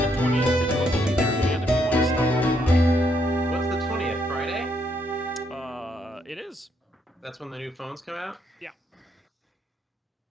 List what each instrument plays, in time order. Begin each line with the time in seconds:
Already playing: upright bass G1, accordion G4, steel-string acoustic guitar E5
0.16 upright bass B1, steel-string acoustic guitar E3 B3 D4 G4, accordion A4
0.32 accordion B4
0.42 upright bass E2, steel-string acoustic guitar E3 B3 D4 G4
0.46 steel-string acoustic guitar B4
0.67 upright bass F#2, steel-string acoustic guitar C3 E3 A3 E4 F#4
0.71 steel-string acoustic guitar D5
0.86 steel-string acoustic guitar E5
0.92 upright bass G2, steel-string acoustic guitar C3 E3 A3 E4 F#4
1.07 steel-string acoustic guitar D5
1.17 upright bass A2, steel-string acoustic guitar C3 E3 A3 E4 F#4 E5
1.32 steel-string acoustic guitar A3 E4 F#4
1.41 upright bass F#2, steel-string acoustic guitar C3 E3 A3 E4 F#4
1.67 upright bass B1, steel-string acoustic guitar B2 F#3 A3 D#4 F#4 D#5
1.91 upright bass D#2, steel-string acoustic guitar B2 F#3 A3 D#4 F#4, accordion B4
2.06 accordion C5
2.16 upright bass B1, steel-string acoustic guitar B2 F#3 A3 D#4 F#4, accordion B4
2.30 steel-string acoustic guitar A3 D#4 F#4, accordion A4
2.41 upright bass F#1, steel-string acoustic guitar B2 F#3 A3 D#4 F#4, accordion F#4
2.66 upright bass E2, steel-string acoustic guitar E3 B3 D4 E5, accordion G4
2.70 steel-string acoustic guitar G4